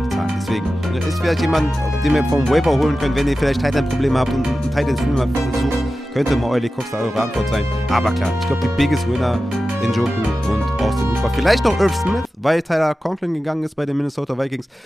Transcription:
0.11 G2 G3 G4 G5, high conga, high timbale, maracas
0.28 low conga, high timbale, maracas
0.47 G2 A#3 A#4 C5, low conga, high timbale, maracas
0.65 F2, low conga, low timbale, maracas
0.83 F3 F4 F5, low conga, high timbale, maracas
1.01 D#5 D#6, high conga, high timbale, maracas
1.20 G#3 G#4 C5 F5, high conga, maracas
1.37 F3 F4 G#4 F5, high conga, high timbale, maracas
1.42 G#5
1.55 C2 G#3 G#4 A#4 C5, high conga, high timbale, maracas
1.59 A#5
1.74 G#4 G#5, high conga, maracas
1.92 G#3 G#4 C5, high conga, maracas
2.10 D2 F3 F4 F5, high conga, high timbale, maracas
2.28 high conga, maracas
2.46 F#3 F#4 F#5, high conga, high timbale, maracas
2.64 D5 D6, high conga, high timbale, maracas
2.82 A3 A4 C5, high conga, maracas
3.00 A1 F#3 F#4 F#5, high conga, high timbale, maracas
3.18 high conga, high timbale, maracas
3.36 G#1 A3 A4 C5, high conga, high timbale, maracas
3.54 G1, high conga, maracas
3.72 F3 F4 F5, high conga, high timbale, maracas
3.90 high conga, high timbale, maracas
4.09 A#3 A#4 D5, high conga, maracas
4.26 F3 F4 F5, high conga, high timbale, maracas
4.45 D2 A#3 A#4 D5, high conga, high timbale, maracas
4.62 high conga, maracas
4.81 A#3 A#4 D5, high conga, maracas
4.98 C2 F3 F4 F5, high conga, high timbale, low timbale, maracas
5.17 high conga, maracas
5.35 C2 G4 A#4 C5 E5 G5, high conga, high timbale, maracas
5.53 C2 G4 A#4 C5 E5 G5, high conga, high timbale, maracas
5.71 C2 G4 A#4 C5 E5 G5, high conga, high timbale, maracas
6.25 C2 G4 A#4 C5 E5 G5, high conga, high timbale, maracas
6.80 G#4 G#5, high conga, high timbale, maracas
6.98 G#3 G#4 C5, high conga, maracas
7.16 F3 F4 D#5 F5 D#6, high conga, high timbale, maracas
7.34 C2 G#3 G#4 C5 C6, high conga, low conga, high timbale, maracas
7.53 high conga, maracas
7.71 G#3 G#4 C5, high conga, maracas
7.89 F2 F3 F4 C5 F5 C6, high conga, high timbale, maracas
8.07 A#4 A#5, high conga, maracas
8.25 F3 F4 F5, high conga, high timbale, maracas
8.42 high conga, high timbale, maracas
8.62 A#3 A#4 C#5, high conga, maracas
8.79 F2 F3 F4 F5, high conga, high timbale, maracas
8.97 high conga, high timbale, maracas
9.15 F2 A#3 A#4 C#5, high conga, high timbale, maracas
9.33 G2, high conga, low timbale, maracas
9.51 G3 G4 G5, high conga, high timbale, maracas
9.69 C#5 C#6, high conga, high timbale, maracas
9.88 A#3 A#4 C#5, high conga, maracas
10.06 G3 G4 F5 G5, high conga, high timbale, maracas
10.23 C#2 A#3 A#4 C#5 D#5 D#6, high conga, low conga, high timbale, maracas
10.41 C#5 C#6, high conga, low conga, maracas
10.60 A#3 A#4 C#5, high conga, maracas
10.79 C2 G3 G4 G5, high conga, high timbale, maracas
10.96 A#4 A#5, high conga, maracas
11.15 G3 G4 G5, high conga, high timbale, maracas
11.33 A#4 A#5, high conga, high timbale, maracas
11.52 A#3 A#4 C5, high conga, maracas
11.69 E2 G3 G4 C5 G5 C6, high conga, high timbale, maracas
11.87 A#4 A#5, high conga, high timbale, maracas
12.06 E2 A#3 A#4 C5, high conga, high timbale, maracas

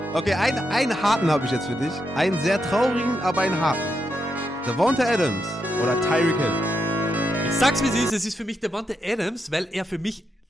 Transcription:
Already playing: G#1 D#3 B3 D#4
0.00 G#4
0.26 F#1 F#2 C#3 A#3 D#4 G#5
0.46 F#5
1.03 C#4 E5
1.41 F#5
1.80 C#3 A#3 F#5
2.06 D#5
2.31 D#5
2.56 C#3 A#3 F#5
2.94 C#5
3.34 C#3 A#3 D#4 A#4
3.72 G#4
4.10 C#3 A#3 C#4 C#5
4.35 G#4
4.62 A#4
4.86 A1 C#3 C#4 F#5
5.05 E5
5.62 F#4 C#5
6.00 E5
6.37 E4 E5
6.62 C#5
7.14 C#4 E5
7.33 D#5
7.91 F#4 C#5

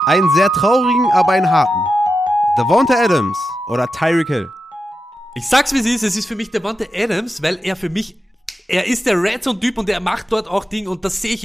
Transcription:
0.02 D#6
0.22 C#6
0.43 D#6
0.84 B5
1.04 G#5
1.25 F#5
1.45 F#5
1.65 A#5
1.86 G#5
2.06 F#5
2.27 G#5
2.57 A#5
2.88 B5
3.08 C#6
3.29 C#6
3.49 B5
3.70 C#6
4.10 E6
4.72 G#5
4.92 B5
5.12 A#5
5.33 G#5
5.53 A#5
5.84 B5
6.14 C#6
6.35 D#6
6.55 D#6
6.76 C#6
6.96 D#6
7.37 B5
7.57 G#5
7.77 F#5

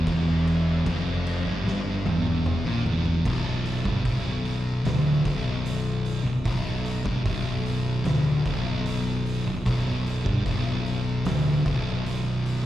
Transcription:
0.04 E1 E2, kick, crash
0.47 crash
0.85 F1 F2, kick, crash
1.27 crash
1.45 G1 G2
1.65 G1 G2, snare
2.05 E1 E2, high tom
2.26 high tom
2.46 mid tom
2.64 A#1 A#2
2.85 E1 E2, floor tom
3.06 floor tom
3.25 B0 B1, kick, crash
3.66 open hi-hat
3.85 G1 G2, kick
4.05 B0 B1, kick, open hi-hat
4.45 open hi-hat
4.84 D1 D2, snare, open hi-hat
5.24 B0 B1, kick, open hi-hat
5.66 open hi-hat
6.05 open hi-hat
6.24 B0 B1
6.45 B0 B1, kick, open hi-hat
6.86 open hi-hat
7.04 G1 G2, kick
7.24 B0 B1, kick, open hi-hat
7.66 open hi-hat
8.04 D1 D2, snare, open hi-hat
8.45 B0 B1, kick, open hi-hat
8.86 open hi-hat
9.26 open hi-hat
9.46 B0 B1
9.65 B0 B1, kick, open hi-hat
10.07 open hi-hat
10.25 G1 G2, kick
10.45 B0 B1, kick, open hi-hat
10.86 open hi-hat
11.25 D1 D2, snare, open hi-hat
11.64 B0 B1, kick, open hi-hat
11.88 snare
12.06 open hi-hat
12.46 open hi-hat

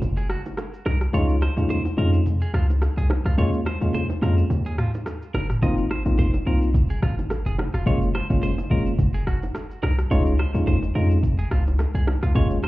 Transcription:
0.02 F#1, low conga, shaker
0.17 G#4, shaker
0.30 F#4, cross-stick, shaker
0.45 low bongo, shaker
0.57 cross-stick, high bongo, shaker
0.74 shaker
0.86 C2 A#4, cross-stick, high bongo, low bongo
1.01 cross-stick, shaker
1.13 C#2 G#3 C#4 D#4 F4 C#5, low conga, shaker
1.29 shaker
1.42 C5, cross-stick, low bongo
1.57 D#2 G#3 C#4 D#4 F4, high bongo, shaker
1.70 C5, high bongo, low conga, shaker
1.85 low bongo, shaker
1.97 F2 G#3 C#4 D#4 F4 A#4
2.13 shaker
2.26 low conga, shaker
2.42 G#4, shaker
2.54 C#2 F4, cross-stick, shaker
2.70 low bongo, shaker
2.82 cross-stick, high bongo, shaker
2.97 C2 G#4, shaker
3.10 cross-stick, high bongo, low bongo
3.25 C#2 F4, cross-stick, shaker
3.38 D#2 G#3 A#3 C#4 F4 C#5, low conga, shaker
3.53 shaker
3.66 C5, cross-stick, low bongo, shaker
3.81 D#2 G#3 A#3 C#4 F4, high bongo, shaker
3.94 C5, high bongo, low conga, shaker
4.10 low bongo, shaker
4.22 F2 G#3 A#3 C#4 F4 A#4, cross-stick, shaker
4.38 shaker
4.50 D#2, low conga, shaker
4.66 G#4, shaker
4.78 F4, cross-stick, mid tom, shaker
4.94 low bongo, shaker
5.06 cross-stick, high bongo, shaker
5.22 shaker
5.34 F#1 A#4, cross-stick, high bongo, low bongo, shaker
5.50 cross-stick, mid tom, shaker
5.62 G#1 A#3 C4 D#4 F4 D#5, kick, low conga, shaker
5.78 shaker
5.91 C5, cross-stick, low bongo
6.05 A#1 A#3 C4 D#4 F4, high bongo, shaker
6.18 C5, kick, high bongo, low conga, shaker
6.34 low bongo, shaker
6.46 C2 A#3 C4 D#4 F4 A#4
6.62 shaker
6.74 kick, low conga, shaker
6.90 G#4, shaker
7.02 G#1 F4, kick, cross-stick, shaker
7.18 low bongo, shaker
7.30 cross-stick, high bongo, shaker
7.46 F1 G#4, shaker
7.58 cross-stick, high bongo, low bongo
7.74 F1 F4, cross-stick, shaker
7.86 F#1 G#3 A#3 C#4 F4 C#5, kick, low conga, shaker
8.02 shaker
8.15 C5, cross-stick, low bongo
8.30 F#1 G#3 A#3 C#4 F4, kick, high bongo, shaker
8.43 C5, high bongo, low conga, shaker
8.58 low bongo, shaker
8.70 G#1 G#3 A#3 C#4 F4 A#4, kick
8.86 shaker
8.99 F#1, kick, low conga, shaker
9.14 G#4, shaker
9.27 F#4, kick, cross-stick, shaker
9.43 low bongo, shaker
9.55 cross-stick, high bongo, shaker
9.71 shaker
9.83 C2 A#4, cross-stick, high bongo, low bongo
9.99 cross-stick, shaker
10.11 C#2 G#3 C#4 D#4 F4 C#5, kick, low conga, shaker
10.26 shaker
10.39 C5, cross-stick, low bongo
10.54 D#2 G#3 C#4 D#4 F4, high bongo, shaker
10.67 C5, kick, high bongo, low conga, shaker
10.82 low bongo, shaker
10.95 F2 G#3 C#4 D#4 F4 A#4
11.11 shaker
11.23 kick, low conga, shaker
11.39 G#4, shaker
11.51 C#2 F4, kick, cross-stick, shaker
11.67 low bongo, shaker
11.79 cross-stick, high bongo, shaker
11.95 C2 G#4, shaker
12.07 cross-stick, high bongo, low bongo
12.23 C#2 F4, cross-stick, shaker
12.35 D#2 G#3 A#3 C#4 F4 C#5, kick, low conga, shaker
12.50 shaker
12.63 C5, cross-stick, low bongo, shaker

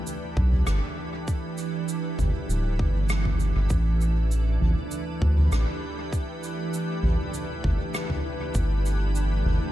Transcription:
Already playing: E3 A3 D4 G4 B4
0.07 cabasa
0.37 B1, kick
0.52 mid tom
0.67 G1, cross-stick, cabasa
1.28 kick, cabasa
1.58 cabasa
1.88 cabasa
2.19 G1, kick, mid tom, cabasa
2.49 D1, cabasa
2.79 G1, kick, mid tom
3.09 cross-stick, cabasa
3.25 kick, mid tom
3.40 cabasa
3.56 G1
3.70 A1, kick, cabasa
3.96 A3
4.01 D4, cabasa
4.31 cabasa
4.53 B4
4.61 A1, mid tom
4.91 cabasa
5.22 D2 G4, kick
5.38 mid tom
5.52 A1, cross-stick, cabasa
6.13 kick, cabasa
6.43 cabasa
6.74 cabasa
7.03 A1, mid tom
7.34 cabasa
7.64 G1, kick, mid tom
7.94 cross-stick, cabasa
8.09 kick, mid tom
8.54 G1, kick, cabasa
8.86 cabasa
9.15 cabasa
9.45 G1, mid tom

